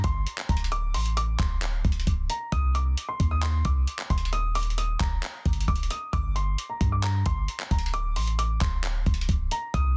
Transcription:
0.04 G1 C6, kick, closed hi-hat
0.27 closed hi-hat
0.38 clap
0.49 D1 A#5, kick, closed hi-hat
0.57 closed hi-hat
0.64 closed hi-hat
0.72 D6, closed hi-hat
0.94 A1 C6, closed hi-hat, open hi-hat
1.06 closed hi-hat
1.17 D6, closed hi-hat
1.39 D1 C6, kick, clap, closed hi-hat
1.62 clap, closed hi-hat
1.85 D1, kick, closed hi-hat
1.92 closed hi-hat
2.00 closed hi-hat
2.07 C1, kick, closed hi-hat
2.30 A#5, closed hi-hat
2.52 C2 D#6, kick, closed hi-hat
2.75 D6, closed hi-hat
2.97 closed hi-hat
3.09 C6
3.20 D#2, kick, closed hi-hat
3.31 D#6
3.42 C6, clap, closed hi-hat
3.65 C2 D6, kick, closed hi-hat
3.87 closed hi-hat
3.99 clap
4.10 D#1 C6, kick, closed hi-hat
4.18 closed hi-hat
4.25 closed hi-hat
4.33 D#6, closed hi-hat
4.55 D6, closed hi-hat, open hi-hat
4.63 closed hi-hat
4.70 closed hi-hat
4.78 D#6, closed hi-hat
5.00 D#1 A#5, kick, clap, closed hi-hat
5.23 clap, closed hi-hat
5.46 G1, kick, closed hi-hat
5.53 closed hi-hat
5.61 closed hi-hat
5.68 D#1 D6, kick, closed hi-hat
5.76 closed hi-hat
5.83 closed hi-hat
5.90 D#6, closed hi-hat
6.13 G1 D6, kick, closed hi-hat
6.36 C6, closed hi-hat
6.58 closed hi-hat
6.70 A#5
6.81 G2, kick, closed hi-hat
6.92 D6
7.03 A#5, clap, closed hi-hat
7.26 G1 C6, kick, closed hi-hat
7.48 closed hi-hat
7.60 clap
7.71 D1 A#5, kick, closed hi-hat
7.79 closed hi-hat
7.86 closed hi-hat
7.94 D6, closed hi-hat
8.16 A1 C6, closed hi-hat, open hi-hat
8.27 closed hi-hat
8.39 D6, closed hi-hat
8.61 D1 C6, kick, clap, closed hi-hat
8.83 clap, closed hi-hat
9.06 D1, kick, closed hi-hat
9.14 closed hi-hat
9.21 closed hi-hat
9.29 C1, kick, closed hi-hat
9.51 A#5, closed hi-hat
9.74 C2 D#6, kick, closed hi-hat

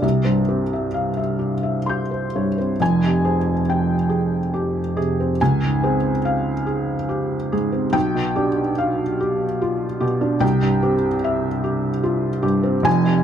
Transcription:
0.02 C2 E5
0.24 G2 C5
0.48 C4 G4
0.73 E5
0.94 F5
1.17 E5
1.39 G4
1.63 E5
1.86 G4 C6 G6
2.11 C5
2.36 G2 C#5
2.58 C4 C5
2.80 F1 F2 G#5
3.04 C3
3.25 C4 G#4
3.70 G5
4.09 G#4
4.54 G4
4.97 C3 G#4
5.20 C4
5.41 C#2 G#5
5.64 G#2
5.83 C4 G#4
6.25 F5
6.67 G#4
7.09 G4
7.52 G#2 G#4
7.72 C4
7.93 B1 G5
8.15 B2
8.36 D4 G4
8.78 F5
9.20 G4
9.62 F4
10.00 B2 G4
10.21 D4
10.40 C2 G5
10.62 G2
10.83 C4 G4
11.24 E5
11.64 G4
12.03 F4
12.42 G2 G4
12.63 C4
12.83 F1 F2 G#5
13.06 C3

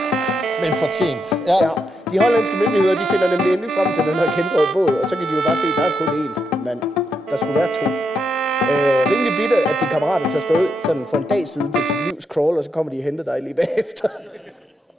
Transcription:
0.12 C4
0.28 B3
0.43 A3
0.72 C4
1.01 D4
1.32 D4
1.61 E4
1.77 C4
2.07 E4
2.20 D4 F4
2.37 D4
2.66 C4
2.80 D4
2.97 F4
3.10 C4
3.39 C4 D4
3.68 D4
3.85 B3
3.99 B3
4.13 F4
4.28 C4
4.58 G4
4.88 C4 A4
5.03 B3
5.48 C4
5.77 D4
6.07 D4
6.37 E4
6.52 C4
6.82 E4
6.96 F4
7.12 D4
7.28 A3
7.42 C4
7.56 D4
7.86 C4
8.16 C4
8.61 B3
8.76 B4
9.06 C4 D4
9.66 C4
9.82 B3
9.96 A3
10.25 C4
10.55 D4
10.84 D4
11.14 E4
11.31 C4
11.60 E4
11.74 D4 F4
11.90 D4

